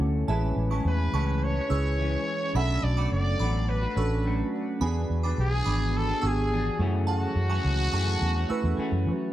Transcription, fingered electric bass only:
0.00 0.22 D2 medium
0.28 0.51 A1 loud
0.56 0.79 A1 medium
0.85 1.08 E2 medium
1.13 1.59 C#2 medium
1.70 2.15 C#2 medium
2.55 2.77 B1 loud
2.83 3.06 B1 medium
3.12 3.34 F#1 medium
3.40 3.85 A1 medium
3.97 4.42 A1 medium
4.81 5.04 E2 loud
5.10 5.32 E2 medium
5.38 5.61 B1 medium
5.66 6.12 G#1 medium
6.23 6.68 G#1 medium
6.79 7.25 F#2 medium
7.36 7.59 F#2 medium
7.65 7.87 C#2 medium
7.93 8.16 F#2 medium
8.22 8.44 E2 medium
8.50 muted fingered electric bass stroke soft
8.64 8.75 E2 medium
8.78 muted fingered electric bass stroke soft
8.92 9.08 F#2 medium
9.07 9.29 F#3 medium

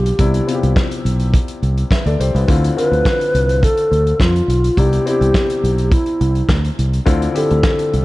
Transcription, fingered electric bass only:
0.00 0.11 B1 loud
0.19 0.39 C2 loud
0.63 0.73 C2 loud
1.05 1.36 B1 medium
1.62 1.82 C2 medium
2.06 2.15 D2 medium
2.20 2.30 C2 medium
2.35 2.44 C2 loud
2.49 2.69 D2 loud
2.91 3.01 D2 loud
3.34 3.65 C2 medium
3.91 4.11 D2 medium
4.20 4.40 F2 loud
4.48 4.68 B1 medium
4.78 4.98 C2 loud
5.21 5.30 C2 loud
5.63 5.94 B1 medium
6.21 6.41 C2 loud
6.49 6.69 D2 loud
6.79 6.98 C2 loud
7.07 7.27 D2 loud
7.51 7.60 D2 loud
7.94 8.05 C2 medium

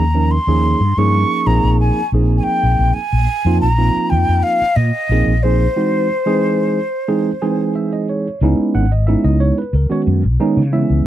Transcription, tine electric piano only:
0.14 0.35 F3 medium
0.14 0.36 A#3 medium
0.14 0.35 C#4 medium
0.14 0.36 D#4 medium
0.14 0.36 A#4 medium
0.48 0.79 F3 medium
0.48 0.79 A#3 medium
0.48 0.79 C#4 medium
0.48 0.79 D#4 medium
0.48 0.79 G#4 medium
0.98 1.45 F3 medium
0.98 1.45 A#3 medium
0.98 1.47 C#4 medium
0.98 1.45 D#4 medium
0.98 1.46 G#4 medium
1.46 2.00 F3 medium
1.46 2.00 A#3 medium
1.46 2.00 C4 medium
1.46 2.00 D#4 medium
1.46 2.00 G#4 medium
2.13 2.97 F3 medium
2.13 2.97 A#3 medium
2.13 2.97 C4 medium
2.13 2.98 D#4 medium
2.13 2.98 G#4 medium
3.46 3.67 F3 medium
3.46 3.67 A#3 medium
3.46 3.67 C4 medium
3.46 3.67 D#4 medium
3.46 3.67 F4 medium
3.78 4.62 F3 medium
3.78 4.62 A#3 medium
3.78 4.63 C4 medium
3.78 4.62 D#4 medium
3.78 4.62 F4 medium
5.11 5.32 F3 medium
5.11 5.32 A#3 medium
5.11 5.32 C4 medium
5.11 5.32 D#4 medium
5.11 5.32 G#4 medium
5.44 5.65 F3 medium
5.44 5.65 A#3 medium
5.44 5.65 C4 medium
5.44 5.65 D#4 medium
5.44 5.65 G#4 medium
5.76 6.08 E3 medium
5.76 6.08 G#3 medium
5.76 6.08 C4 medium
5.76 6.08 D#4 medium
5.76 6.08 F#4 medium
6.26 6.78 E3 medium
6.26 6.78 G#3 medium
6.26 6.78 C4 medium
6.26 6.79 D#4 medium
6.26 6.79 G#4 medium
7.08 7.30 E3 medium
7.08 7.30 G#3 medium
7.08 7.30 C4 medium
7.08 7.30 D#4 medium
7.08 7.30 G#4 medium
7.42 8.26 E3 medium
7.42 8.26 G#3 medium
7.42 8.27 C4 medium
7.42 8.27 D#4 medium
7.42 8.26 G#4 medium
7.42 7.73 G#5 medium
7.75 7.91 E5 medium
7.93 8.07 D#5 medium
8.09 8.40 C#5 medium
8.43 8.84 G#3 medium
8.43 8.84 B3 medium
8.43 8.84 C#4 medium
8.43 8.84 D#4 medium
8.43 8.85 E4 medium
8.75 8.91 F#5 medium
8.92 9.07 D#5 medium
9.07 9.61 G#3 medium
9.07 9.61 B3 medium
9.07 9.61 C#4 medium
9.07 9.61 D#4 medium
9.07 9.61 E4 medium
9.07 9.24 E5 medium
9.24 9.40 D#5 medium
9.40 9.57 C#5 medium
9.58 9.73 B4 medium
9.75 9.91 A#4 medium
9.89 10.21 D#3 medium
9.89 10.21 G#3 medium
9.89 10.22 B3 medium
9.89 10.22 C#4 medium
9.89 10.22 F#4 medium
9.89 10.01 C#5 medium
10.40 10.61 D#3 medium
10.40 10.61 G#3 medium
10.40 10.61 B3 medium
10.40 10.61 C#4 medium
10.40 10.61 D#4 medium
10.72 11.06 E3 medium
10.72 11.06 G#3 medium
10.72 11.06 B3 medium
10.72 11.06 C#4 medium
10.72 11.06 E4 medium
10.72 11.05 E5 medium

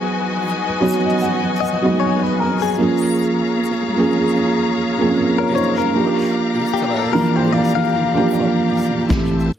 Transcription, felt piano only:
0.00 0.63 F#3 medium
0.00 0.64 B3 medium
0.00 0.65 D#4 medium
0.00 2.81 E4 medium
0.00 0.65 G#4 loud
0.00 2.81 C5 medium
0.80 1.68 F#3 medium
0.80 1.68 B3 medium
0.80 1.69 D#4 medium
0.80 1.70 F#4 medium
0.80 1.03 C#5 medium
1.05 1.20 D#5 medium
1.22 1.58 F#5 medium
1.61 1.97 F#5 medium
1.82 2.67 F#3 medium
1.82 2.68 B3 medium
1.82 2.69 D#4 medium
1.82 2.69 F#4 medium
2.01 2.37 G#5 medium
2.40 2.76 A#5 medium
2.77 3.84 F3 medium
2.77 3.84 A#3 medium
2.77 3.85 C#4 medium
2.77 3.85 G#4 medium
3.96 4.83 F3 medium
3.96 4.84 A#3 medium
3.96 4.85 C#4 medium
3.96 4.85 G#4 loud
4.98 5.83 F3 medium
4.98 5.84 A#3 medium
4.98 5.05 C4 medium
4.98 5.17 G#4 medium
5.06 5.15 C#4 medium
5.16 5.38 C#4 medium
5.16 5.38 A#4 medium
5.39 5.55 F4 medium
5.39 5.54 C#5 medium
5.55 5.77 D#4 medium
5.55 5.77 C5 medium
5.78 6.16 C#4 medium
5.78 6.16 A#4 medium
5.93 6.99 F3 medium
5.93 7.00 A#3 medium
5.93 7.00 D4 medium
5.93 7.01 G4 medium
7.12 8.01 E3 medium
7.12 7.99 F3 medium
7.12 8.00 A#3 medium
7.12 8.00 D4 medium
7.12 7.34 A#5 medium
7.36 7.51 G5 medium
7.53 8.28 F5 medium
8.14 8.99 F3 medium
8.14 9.00 A#3 medium
8.14 9.00 D4 medium
8.14 9.01 G4 loud
8.32 9.07 D5 medium
9.09 9.54 E3 medium
9.09 9.54 A3 medium
9.09 9.54 C4 medium
9.09 9.54 G4 medium

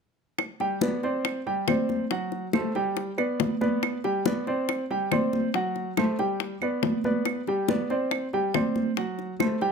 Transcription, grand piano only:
0.60 0.78 G3 medium
0.60 0.78 G4 medium
0.60 0.78 G5 medium
0.82 0.99 B3 medium
0.82 1.00 B4 medium
0.82 1.00 D5 medium
1.03 1.39 C4 medium
1.03 1.39 C5 medium
1.03 1.39 D5 medium
1.46 1.64 G3 medium
1.46 1.64 G4 medium
1.46 1.64 G5 medium
1.68 2.03 C4 medium
1.68 2.03 C5 medium
1.68 2.04 D5 medium
2.11 2.46 F#3 medium
2.11 2.46 F#4 medium
2.11 2.46 F#5 medium
2.54 2.71 A3 medium
2.54 2.72 A4 medium
2.54 2.72 C5 medium
2.75 3.11 G3 medium
2.75 3.11 G4 medium
2.75 3.11 G5 medium
3.18 3.53 B3 medium
3.18 3.54 B4 medium
3.18 3.54 D5 medium
3.61 3.96 B3 medium
3.61 3.97 B4 medium
3.61 3.97 D5 medium
4.04 4.22 G3 medium
4.04 4.22 G4 medium
4.04 4.22 G5 medium
4.26 4.43 B3 medium
4.26 4.43 B4 medium
4.26 4.44 D5 medium
4.47 4.82 C4 medium
4.47 4.83 C5 medium
4.47 4.83 D5 medium
4.90 5.08 G3 medium
4.90 5.08 G4 medium
4.90 5.08 G5 medium
5.12 5.47 C4 medium
5.12 5.47 C5 medium
5.12 5.47 D5 medium
5.55 5.90 F#3 medium
5.55 5.90 F#4 medium
5.55 5.90 F#5 medium
5.98 6.15 A3 medium
5.98 6.16 A4 medium
5.98 6.16 C5 medium
6.19 6.54 G3 medium
6.19 6.54 G4 medium
6.19 6.54 G5 medium
6.62 6.97 B3 medium
6.62 6.97 B4 medium
6.62 6.97 D5 medium
7.05 7.40 B3 medium
7.05 7.40 B4 medium
7.05 7.40 D5 medium
7.48 7.65 G3 medium
7.48 7.65 G4 medium
7.48 7.66 G5 medium
7.69 7.87 B3 medium
7.69 7.87 B4 medium
7.69 7.87 D5 medium
7.90 8.25 C4 medium
7.90 8.26 C5 medium
7.90 8.26 D5 medium
8.33 8.51 G3 medium
8.33 8.51 G4 medium
8.33 8.51 G5 medium
8.55 8.90 C4 medium
8.55 8.90 C5 medium
8.55 8.90 D5 medium
8.97 9.32 F#3 medium
8.97 9.32 F#4 medium
8.97 9.33 F#5 medium
9.40 9.57 A3 medium
9.40 9.57 A4 medium
9.40 9.58 C5 medium
9.61 9.71 G3 medium
9.61 9.71 G4 medium
9.61 9.71 G5 medium

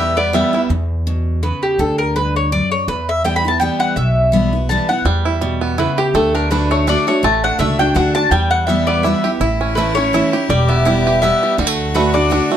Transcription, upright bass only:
0.00 0.42 E2 medium
0.69 1.50 E2 medium
1.79 2.59 D2 medium
2.88 3.68 E2 medium
3.96 4.77 B1 medium
5.05 5.85 E2 medium
6.14 6.94 D2 medium
7.23 7.50 A1 medium
7.59 7.90 C#2 medium
7.95 8.26 D2 medium
8.31 9.12 E2 medium
9.40 10.21 A1 medium
10.49 11.30 E1 loud
11.58 12.38 D2 medium

